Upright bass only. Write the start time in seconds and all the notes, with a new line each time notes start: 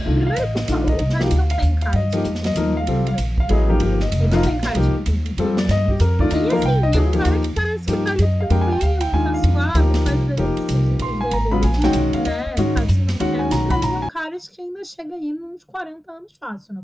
0.06 C2
0.37 A1
0.68 A#1
1.00 C2
1.31 D2
1.62 D#2
1.93 G2
2.25 F2
2.55 D#2
2.87 C2
3.18 A#1
3.50 A1
3.81 G1
4.12 F1
4.44 A#1
4.75 C2
4.94 muted upright bass stroke
5.06 D#2
5.37 F2
5.68 G2
6.00 F2
6.31 D#2
6.62 C2
6.93 D2
7.25 D#2
7.56 F2
7.87 G2
8.18 F#2
8.50 F2
8.82 D2
9.12 D#2
9.43 F2
9.74 D2
10.06 C2
10.37 F1
10.57 muted upright bass stroke
10.69 C2
10.99 A#1
11.31 G#1
11.62 A#1
11.94 B1
12.14 muted upright bass stroke
12.26 D#2
12.46 muted upright bass stroke
12.57 G#2
12.88 F#2
13.20 D#2
13.51 B1
13.82 A#1